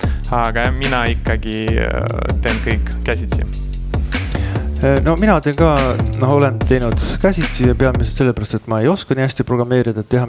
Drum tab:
CC |------------------------------------------------------------------------------------------------|------------------------------------------------------------------------------------------------|------------------------------------------------------------------------------------------------|------------------------------------------------------------------------------------------------|
HH |x-----------o-----------x-----------x-----------x-----------x-----------x-----------x--x--x--x--|x-----------------------x-----------x-----------x-----------x-----------x-----------x-----------|x-----------o-----------x-----------x-----------x-----------x-----------x-----------x--x--x--x--|x-----------o-----------x--x--x--x--x-----------x-----------x---x---x---x-----------x-----------|
CP |------------------------------------------------x-----------------------------------------------|------------------------------------------------x-----------------------------------------------|------------------------------------------------x-----------------------------------------------|------------------------------------------------x-----------------------------------------------|
SD |------------------------------------------------o-----------------------------------------------|------------------------------------------------o-----------------------------------------------|------------------------------------------------o-----------------------------------------------|------------------------------------------------o-----------------------------------------------|
BD |o-----------------------------------o-----------------------o-----------o-----------------------|o-----------------------------------o-----------------------o-----------------------------------|o-----------------------------------o-----------------------o-----------o-----------------------|o-----------------------------------o-----------------------o-----------------------------------|

CC |x-----------------------------------------------------------------------------------------------|
HH |x-----------x-----------x-----------x-----------x-----------x-----------x-----------x-----------|
CP |------------------------------------------------x-----------------------------------------------|
SD |------------------------------------------------o-----------------------------------------------|
BD |o-----------------o-----------------------------------------o-----------------o-----------------|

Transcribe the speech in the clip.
aga mina ikkagi teen kõik käsitsi no mina teen ka, noh, olen teinud käsitsi peamiselt sellepärast, et ma ei oska nii hästi programmeerida, et teha